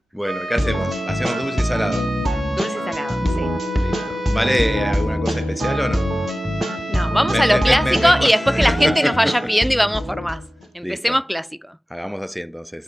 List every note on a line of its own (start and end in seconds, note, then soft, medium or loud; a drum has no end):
0.28 0.57 D#5 medium
0.56 0.88 F#1 medium
0.56 1.88 F#3 medium
0.56 1.89 C#4 medium
0.56 muted clean electric guitar stroke soft
0.56 kick loud
0.56 closed hi-hat medium
0.60 1.90 E4 medium
0.60 1.91 A4 medium
0.60 0.95 C#5 medium
0.74 0.88 A3 medium
0.74 0.88 C#4 medium
0.74 0.88 E4 medium
0.74 0.88 A4 medium
0.91 1.62 E5 loud
0.91 closed hi-hat medium
1.08 1.23 G#1 medium
1.08 muted clean electric guitar stroke soft
1.25 1.38 A3 medium
1.25 1.38 C#4 medium
1.25 1.39 E4 medium
1.25 1.39 A4 medium
1.25 snare medium
1.25 closed hi-hat medium
1.42 muted fingered electric bass stroke soft
1.58 1.88 A1 medium
1.58 2.26 D#5 medium
1.58 muted clean electric guitar stroke soft
1.58 kick medium
1.58 closed hi-hat medium
1.75 1.86 A3 soft
1.75 1.86 C#4 soft
1.75 1.86 E4 soft
1.75 1.85 A4 soft
1.88 3.21 A3 medium
1.88 3.22 C#4 medium
1.88 closed hi-hat medium
1.92 2.21 B1 medium
1.92 3.24 E4 medium
1.92 3.25 B4 medium
2.08 muted clean electric guitar stroke soft
2.25 2.55 C#2 medium
2.25 2.38 F#3 medium
2.25 2.39 C#4 medium
2.25 2.39 E4 medium
2.25 2.33 F#4 medium
2.25 2.39 A4 medium
2.25 2.95 C#5 medium
2.25 kick medium
2.25 closed hi-hat medium
2.42 muted clean electric guitar stroke soft
2.58 muted clean electric guitar stroke soft
2.58 snare loud
2.58 closed hi-hat medium
2.75 2.90 F#3 medium
2.75 2.89 C#4 medium
2.75 2.89 E4 medium
2.75 2.89 B4 medium
2.92 3.26 B4 medium
2.92 muted fingered electric bass stroke soft
2.92 closed hi-hat medium
3.08 3.24 B1 medium
3.08 muted clean electric guitar stroke soft
3.08 closed hi-hat soft
3.22 4.55 F#3 medium
3.22 4.56 D#4 medium
3.22 muted clean electric guitar stroke soft
3.22 kick medium
3.22 closed hi-hat medium
3.26 3.55 E2 medium
3.26 4.54 E4 medium
3.26 3.34 F#4 medium
3.26 5.24 B4 medium
3.36 4.62 G#4 medium
3.42 3.56 F#3 medium
3.42 3.56 B3 medium
3.42 3.56 D#4 medium
3.42 3.56 G#4 medium
3.60 closed hi-hat medium
3.75 3.91 F#2 medium
3.75 muted clean electric guitar stroke soft
3.75 kick medium
3.92 4.06 F#3 medium
3.92 4.06 B3 medium
3.92 4.06 D#4 medium
3.92 4.06 G#4 medium
3.92 snare loud
3.92 closed hi-hat medium
4.10 muted fingered electric bass stroke soft
4.26 4.56 G#2 medium
4.26 muted clean electric guitar stroke soft
4.26 kick medium
4.26 closed hi-hat medium
4.42 4.54 F#3 soft
4.42 4.54 B3 soft
4.42 4.54 D#4 medium
4.42 4.53 G#4 medium
4.56 5.90 C#4 medium
4.56 5.89 E4 medium
4.56 muted clean electric guitar stroke soft
4.56 kick medium
4.60 4.94 C#2 medium
4.60 5.91 D#4 medium
4.60 5.93 B4 medium
4.60 closed hi-hat medium
4.76 4.90 E3 medium
4.76 4.90 B3 medium
4.76 4.90 D#4 medium
4.76 4.90 G#4 medium
4.93 5.52 D#2 medium
4.93 kick medium
4.93 closed hi-hat medium
5.10 muted clean electric guitar stroke soft
5.26 muted clean electric guitar stroke soft
5.26 snare medium
5.26 closed hi-hat medium
5.43 muted clean electric guitar stroke soft
5.60 5.90 C#2 medium
5.60 5.73 E3 medium
5.60 5.74 B3 medium
5.60 5.74 D#4 medium
5.60 5.74 G#4 medium
5.60 5.99 D#5 medium
5.60 closed hi-hat medium
5.90 6.23 F#1 medium
5.90 7.23 F#3 medium
5.90 7.24 C#4 medium
5.90 muted clean electric guitar stroke soft
5.90 kick medium
5.90 closed hi-hat medium
5.95 7.26 E4 medium
5.95 7.26 A4 medium
5.95 6.32 C#5 medium
6.10 6.24 A3 medium
6.10 6.24 C#4 medium
6.10 6.24 E4 medium
6.10 6.24 A4 medium
6.27 6.98 E5 medium
6.27 closed hi-hat medium
6.44 6.59 G#1 medium
6.44 muted clean electric guitar stroke soft
6.60 6.74 A3 medium
6.60 6.74 C#4 medium
6.60 6.74 E4 medium
6.60 6.75 A4 medium
6.60 snare loud
6.60 closed hi-hat medium
6.79 muted fingered electric bass stroke soft
6.94 7.24 A1 medium
6.94 7.98 D#5 medium
6.94 muted clean electric guitar stroke soft
6.94 kick medium
6.94 closed hi-hat medium
7.11 7.22 A3 soft
7.11 7.22 C#4 soft
7.11 7.22 E4 soft
7.11 7.21 A4 soft
7.24 8.57 A3 medium
7.24 8.58 C#4 medium
7.28 7.57 B1 medium
7.28 8.59 E4 medium
7.28 8.60 B4 medium
7.28 closed hi-hat medium
7.45 muted clean electric guitar stroke soft
7.61 8.20 C#2 medium
7.61 7.81 A3 medium
7.61 7.77 C#4 medium
7.61 7.77 E4 medium
7.61 7.76 A4 medium
7.61 kick medium
7.61 closed hi-hat medium
7.77 muted clean electric guitar stroke soft
7.94 8.63 E5 medium
7.94 muted clean electric guitar stroke soft
7.94 snare loud
7.94 closed hi-hat medium
8.11 8.25 A3 medium
8.11 8.25 C#4 medium
8.11 8.25 E4 medium
8.11 8.25 B4 medium
8.28 muted clean electric guitar stroke soft
8.28 muted fingered electric bass stroke soft
8.28 closed hi-hat medium
8.45 8.60 B1 medium
8.45 muted clean electric guitar stroke soft
8.58 9.91 F#3 medium
8.58 9.92 D#4 medium
8.58 muted clean electric guitar stroke soft
8.58 kick loud
8.58 closed hi-hat medium
8.62 8.91 E2 medium
8.62 9.92 E4 medium
8.62 9.94 G#4 medium
8.62 9.59 F#5 medium
8.78 8.92 F#3 medium
8.78 8.92 B3 medium
8.78 8.92 D#4 medium
8.78 8.92 G#4 medium
8.78 snare soft
8.95 closed hi-hat medium
9.12 9.27 F#2 medium
9.12 muted clean electric guitar stroke soft
9.28 9.42 F#3 medium
9.28 9.42 B3 medium
9.28 9.42 D#4 medium
9.28 9.42 G#4 medium
9.28 snare loud
9.28 closed hi-hat medium
9.46 muted fingered electric bass stroke soft
9.61 9.91 G#2 medium
9.61 muted clean electric guitar stroke soft
9.61 kick medium
9.61 closed hi-hat medium
9.79 9.90 F#3 soft
9.79 9.90 B3 soft
9.79 9.89 D#4 soft
9.79 9.89 G#4 soft
9.93 10.29 C#2 medium
9.93 10.62 C#4 medium
9.93 10.60 D#4 medium
9.93 10.61 E4 medium
9.93 10.63 B4 medium
9.93 kick medium
9.93 closed hi-hat medium
10.12 muted clean electric guitar stroke soft
10.29 10.58 D#2 medium
10.29 10.42 E3 medium
10.29 10.42 B3 medium
10.29 10.42 D#4 medium
10.29 10.43 B4 medium
10.29 kick medium
10.29 closed hi-hat medium
10.45 closed hi-hat soft
10.60 10.92 E2 medium
10.60 11.28 F#3 medium
10.60 11.28 D#4 medium
10.60 11.29 E4 medium
10.60 11.30 G#4 medium
10.60 muted clean electric guitar stroke soft
10.60 snare loud
10.60 closed hi-hat medium
10.79 muted clean electric guitar stroke soft
10.95 11.09 F#3 medium
10.95 11.09 B3 medium
10.95 11.09 D#4 medium
10.95 11.10 G#4 medium
10.95 open hi-hat medium
11.13 11.27 F2 medium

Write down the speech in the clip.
Bueno, ¿qué hacemos? ¿Hacemos dulce y salado? Dulce y salado, sí. Listo. ¿Vale alguna cosa especial o no? No, vamos a lo clásico y después que la gente nos vaya pidiendo y vamos por más. Empecemos clásico. Hagamos así entonces.